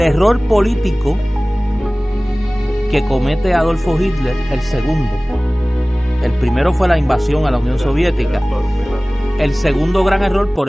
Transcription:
0.00 1.71 B3 medium
0.00 1.77 B3 medium
0.00 1.73 D#4 medium
0.04 1.77 G#1 medium
0.04 3.53 G#3 medium
0.04 0.72 G#4 medium
0.04 1.74 G#4 medium
0.04 0.67 A#4 medium
0.04 1.79 A#4 medium
0.10 1.76 A#4 medium
0.74 0.91 F#4 medium
0.74 1.31 A#4 medium
1.19 1.35 D#5 medium
1.36 1.51 G#5 medium
1.76 3.47 A#2 medium
1.76 3.49 C#4 medium
1.80 3.53 F#1 medium
1.80 3.56 A#2 medium
1.80 3.55 F#4 medium
1.80 3.50 F#4 medium
1.80 2.67 G#4 medium
1.85 3.52 G#4 medium
2.68 2.92 G#4 medium
2.68 3.09 G#4 medium
2.94 3.11 G#5 medium
3.12 3.75 B4 medium
3.52 5.24 B3 medium
3.52 5.25 D#4 medium
3.57 5.30 E1 medium
3.57 5.32 E3 medium
3.57 5.27 E4 medium
3.57 4.25 G#4 medium
3.57 5.32 G#4 medium
3.57 5.32 D#5 medium
3.61 5.28 G#4 medium
3.84 4.40 G#4 medium
4.27 4.44 F#4 medium
4.71 4.87 D#5 medium
4.89 5.04 G#5 medium
5.29 7.01 B3 medium
5.29 8.82 B3 medium
5.29 7.02 D#4 medium
5.33 7.06 B1 medium
5.33 7.08 F#3 medium
5.33 7.08 D#4 medium
5.33 7.04 F#4 medium
5.33 6.20 G#4 medium
5.39 7.05 B4 medium
6.21 6.45 G#4 medium
6.48 6.65 G#5 medium
7.06 8.83 G#1 medium
7.06 10.56 G#3 medium
7.06 8.77 B3 medium
7.06 8.79 D#4 medium
7.06 10.56 A#4 medium
7.10 7.72 G#4 medium
7.10 7.78 G#4 medium
7.10 8.80 G#4 medium
7.15 8.82 A#4 medium
7.80 7.97 F#4 medium
7.80 8.37 G#4 medium
8.24 8.40 D#5 medium
8.42 8.57 G#5 medium
8.82 10.54 A#3 medium
8.82 10.55 C#4 medium
8.82 9.72 G#4 medium
8.86 10.56 F#1 medium
8.86 10.56 F#4 medium
8.92 10.56 G#4 medium
9.74 10.15 F#4 medium
9.74 9.98 G#4 medium
10.01 10.18 G#5 medium
10.20 10.56 G#4 medium

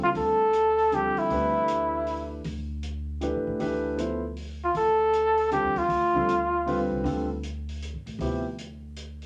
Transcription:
0.00 0.14 C#2 medium
0.00 0.34 D3 soft
0.00 0.35 G3 soft
0.00 0.35 C4 soft
0.00 0.36 F4 soft
0.00 0.09 F4 medium
0.00 0.35 A4 medium
0.15 1.13 D2 medium
0.15 0.96 A4 medium
0.15 open hi-hat soft
0.53 closed hi-hat soft
0.78 open hi-hat soft
0.92 1.50 D3 medium
0.92 1.51 F3 soft
0.92 1.50 G3 soft
0.92 1.50 C4 soft
0.92 1.20 G4 medium
0.92 1.51 A4 medium
0.92 closed hi-hat soft
1.16 2.33 E4 medium
1.16 muted upright bass stroke soft
1.16 open hi-hat soft
1.29 2.41 D2 medium
1.29 2.37 E3 medium
1.29 2.37 A3 medium
1.29 2.38 D4 soft
1.29 2.38 G4 soft
1.29 2.38 B4 medium
1.29 open hi-hat soft
1.68 closed hi-hat soft
2.07 open hi-hat soft
2.44 3.31 D2 medium
2.44 open hi-hat soft
2.83 closed hi-hat soft
3.21 3.58 E3 medium
3.21 3.58 A3 soft
3.21 3.58 D4 soft
3.21 3.59 G4 soft
3.21 3.60 B4 medium
3.21 closed hi-hat soft
3.34 3.46 G2 soft
3.47 3.59 A2 medium
3.59 4.71 D2 medium
3.59 3.97 E3 medium
3.59 3.97 A3 medium
3.59 3.97 D4 soft
3.59 3.97 G4 soft
3.59 3.98 B4 medium
3.59 open hi-hat soft
3.96 4.20 F3 soft
3.96 4.20 B3 soft
3.96 4.21 E4 soft
3.96 4.21 A4 soft
3.96 4.21 C5 medium
3.96 closed hi-hat soft
4.36 open hi-hat soft
4.65 4.76 F4 medium
4.75 5.60 D2 medium
4.75 5.49 A4 medium
4.75 open hi-hat soft
5.13 closed hi-hat soft
5.37 open hi-hat soft
5.51 5.74 D3 medium
5.51 5.74 G3 soft
5.51 5.74 C4 soft
5.51 5.74 F4 soft
5.51 5.80 G4 medium
5.51 5.75 A4 medium
5.51 closed hi-hat soft
5.63 5.75 E2 soft
5.75 5.88 D#2 medium
5.75 6.93 F4 medium
5.75 open hi-hat soft
5.89 6.87 D2 medium
5.89 open hi-hat soft
6.14 6.27 D3 medium
6.14 6.27 G3 soft
6.14 6.27 C4 medium
6.14 6.27 F4 soft
6.14 6.27 A4 medium
6.14 kick soft
6.29 closed hi-hat soft
6.66 7.02 D3 medium
6.66 7.02 G3 medium
6.66 7.04 C4 medium
6.66 7.04 F4 medium
6.66 7.26 B4 medium
6.66 open hi-hat soft
6.90 7.03 C2 medium
7.04 7.90 D2 medium
7.04 7.27 D3 medium
7.04 7.27 G3 soft
7.04 7.28 C4 soft
7.04 7.28 F4 medium
7.04 7.28 A4 medium
7.04 open hi-hat soft
7.43 closed hi-hat soft
7.69 open hi-hat soft
7.82 closed hi-hat soft
7.94 8.06 G2 soft
8.06 8.18 A2 medium
8.06 open hi-hat soft
8.19 9.26 D2 medium
8.19 8.43 C3 soft
8.19 8.43 F3 soft
8.19 8.43 B3 soft
8.19 8.43 E4 soft
8.19 8.43 G4 medium
8.19 open hi-hat soft
8.58 closed hi-hat soft
8.96 closed hi-hat soft
9.22 open hi-hat soft

